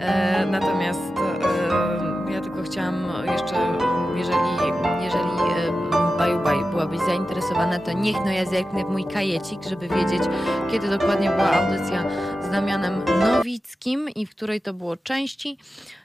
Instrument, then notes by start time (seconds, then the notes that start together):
grand piano
Already playing: G#1 G#2 F3 G#3 C#4 C#5 G#5 C#6
0.07 G1 G2 G4 D#5 G5
0.34 D#3 A#3 C#4 G#4 G#5
0.61 D#3 A#3 C#4 A#4 G5 A#5
0.91 D#3 A#3 C#4
1.16 D#3 A#3 C#4 C5 C6
1.43 D#3 A#3 C#4 C#5 C#6
1.70 G#1 D#5 C6 D#6
1.99 D#3 C4
2.25 D#3 C4
2.53 D#3 C4
2.79 D#3 C4
3.04 D#3 C4
3.27 A1 G4 C5 G5
3.54 F3 A3 C4 A4 A5
3.80 F3 A3 C4 B4 B5
4.07 F3 A3 C4
4.32 F3 A3 C4 C5 A5 C6
4.58 F3 A3 C4 D5 D6
4.84 A1 A4 F5 A5
5.11 F3 A3 D4 B4 B5
5.38 F3 A3 D4 C5 A5 C6
5.67 F3 A3 D4
5.92 F3 A3 D4 D5 A5 D6
6.19 F3 A3 D4 E5 E6
6.46 G1 D5 B5 D6
6.74 D3 B3 G4
6.99 D3 B3 G4 C5 C6
7.29 D3 B3 G4
7.41 B4 B5
7.55 A1 A4 E5 A5
7.86 C3 A3 E4
8.14 G1 C5 G5 C6
8.46 D3 D4 G4
8.73 D3 D4 G4 B4 G5 B5
9.06 D3 D4 G4
9.35 D3 D4 G4
9.65 D3 D4 G4
9.90 C2 C4 A4
10.08 E3
10.19 C4 D4 B4
10.34 G4
10.46 E4 C5
10.62 G4
10.75 C4
10.88 G4
11.00 E4 F4 D5
11.15 G4
11.26 C4 G4 E5
11.39 E3 B4 G5
11.52 G1 B4 F5
11.67 D3
11.79 B3
11.92 G4
12.04 D4
12.18 G4
12.30 B3
12.44 G4
12.56 D4
12.69 G4
12.82 B3
12.96 D3
13.07 A1 E4 C5
13.21 A3 G4 E5
13.33 C4 F4 D5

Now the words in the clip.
Natomiast ja tylko chciałam jeszcze, jeżeli, jeżeli Baju Baj byłabyś zainteresowana, to niech no ja zerknę w mój kajecik, żeby wiedzieć, kiedy dokładnie była audycja z Damianem Nowickim i w której to było części.